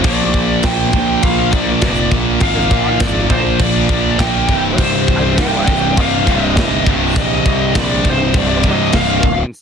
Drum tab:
CC |xxxxxxxx|xxxxxxxx|xxxxxxxx|xxxxxxxx|
SD |--o---o-|--o---o-|--o---o-|--o---o-|
BD |oooooooo|oooooooo|oooooooo|oooooooo|